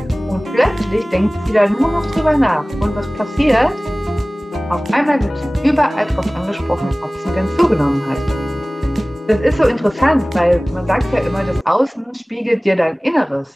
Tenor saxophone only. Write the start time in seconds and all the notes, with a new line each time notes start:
0.12 D#4
0.46 F4
1.48 G#4
2.45 F#4
2.50 G4
2.84 G#4
5.57 D#4
5.90 E4
6.60 G#4
11.04 G#4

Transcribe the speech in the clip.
Und plötzlich denkt sie da nur noch drüber nach. Und was passiert? Auf einmal wird sie überall darauf angesprochen, ob sie denn zugenommen hat. Das ist so interessant, weil man sagt ja immer, das Außen spiegelt dir dein Inneres,